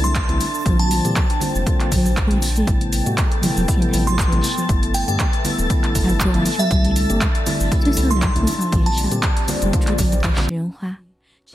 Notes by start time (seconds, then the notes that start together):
Already playing: C2 D3 G3 A3 C4 D4 E4 A4 E5 A5 A6
0.03 C6, high conga, shaker
0.15 kick, clap, closed hi-hat, shaker
0.28 C2 D3 G3 A3 C4 E4, closed hi-hat, high conga
0.41 open hi-hat, shaker
0.54 shaker
0.65 A#1 D3 G3 A#3 C4 F4 C5 G5, kick, closed hi-hat, shaker
0.79 A5, closed hi-hat
0.91 open hi-hat, shaker
1.04 A#2 D3 G3 A#3 C4 G4, closed hi-hat, shaker
1.16 kick, clap, closed hi-hat, shaker
1.30 closed hi-hat
1.40 D3 G3 A#3 C4 F4, open hi-hat, low conga, shaker
1.55 F1, high conga, shaker
1.66 D3 G3 A#3 C4 F4, kick, closed hi-hat, shaker
1.80 clap, closed hi-hat
1.91 A#1, kick, open hi-hat, low conga, shaker
2.05 high conga, shaker
2.17 kick, clap, closed hi-hat, shaker
2.30 A#1 D3 G3 A#3 C4 F4, closed hi-hat
2.42 open hi-hat, shaker
2.56 closed hi-hat, shaker
2.67 A1 C3 G3 A3 B3 E4 A4 G5 A5 A6, kick, closed hi-hat, shaker
2.81 closed hi-hat
2.93 open hi-hat, shaker
3.06 A2 C3 G3 A3 B3 F#4, closed hi-hat, shaker
3.18 kick, clap, closed hi-hat, shaker
3.32 closed hi-hat
3.42 C3 G3 A3 B3 E4, open hi-hat, low conga, shaker
3.57 E1, high conga, shaker
3.68 C3 G3 A3 B3 E4, kick, closed hi-hat, shaker
3.82 closed hi-hat
3.93 A1 C3 G3 A3 B3 E4, open hi-hat, shaker
4.07 C6, high conga, shaker
4.19 kick, clap, closed hi-hat, shaker
4.32 A1 C3 G3 A3 B3 E4, closed hi-hat, high conga
4.44 open hi-hat, shaker
4.58 shaker
4.69 G1 D3 G3 A3 B3 E4 A4 E5, kick, closed hi-hat, shaker
4.83 closed hi-hat
4.94 G5, open hi-hat, shaker
5.08 G2 D3 G3 A3 B3 G4 G5, closed hi-hat, shaker
5.19 kick, clap, closed hi-hat, shaker
5.33 closed hi-hat
5.44 D3 G3 A3 B3 E4, open hi-hat, low conga, shaker
5.58 D1, high conga, shaker
5.70 D3 G3 A3 B3 E4, kick, closed hi-hat, shaker
5.84 clap, closed hi-hat
5.95 G1 D3 G3 A3 B3 E4, kick, open hi-hat, low conga, shaker
6.09 high conga, shaker
6.20 kick, clap, closed hi-hat, shaker
6.34 G1 D3 G3 A3 B3 E4, closed hi-hat
6.46 open hi-hat, shaker
6.59 E5, shaker
6.70 C2 D3 G3 A3 C4 D4 E4 E5, kick, closed hi-hat, shaker
6.85 closed hi-hat
6.96 open hi-hat, shaker
7.09 G1 D3 G3 A3 C4 G4, closed hi-hat, shaker
7.21 kick, clap, closed hi-hat, shaker
7.35 closed hi-hat
7.46 D3 G3 A3 C4 E4, open hi-hat, low conga, shaker
7.60 G1, high conga, shaker
7.71 D3 G3 A3 C4 E4, kick, closed hi-hat, shaker
7.85 closed hi-hat
7.96 C2 D3 G3 A3 C4 E4, open hi-hat, shaker
8.10 C6, high conga, shaker
8.22 kick, clap, closed hi-hat, shaker
8.35 C2 D3 G3 A3 C4 E4, closed hi-hat, high conga
8.47 open hi-hat, shaker
8.61 shaker
8.72 A#1 D3 G3 A#3 C4 F4 G4 D5, kick, closed hi-hat, shaker
8.86 A5, closed hi-hat
8.98 open hi-hat, shaker
9.11 A#2 D3 G3 A#3 C4 G4, closed hi-hat, shaker
9.23 kick, clap, closed hi-hat, shaker
9.37 closed hi-hat
9.48 D3 G3 A#3 C4 F4, open hi-hat, low conga, shaker
9.62 F1, closed hi-hat, high conga, shaker
9.73 D3 G3 A#3 C4 F4, kick, closed hi-hat, shaker
9.87 clap, closed hi-hat
9.98 A#1, kick, open hi-hat, low conga, shaker
10.12 closed hi-hat, high conga, shaker
10.24 kick, clap, closed hi-hat, shaker
10.37 A#1 D3 G3 A#3 C4 F4, clap, closed hi-hat, high conga, low conga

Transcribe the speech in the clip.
所以。对于过去，你还欠他一个解释。而昨晚上的那个梦，就像辽阔草原上突出的一朵食人花，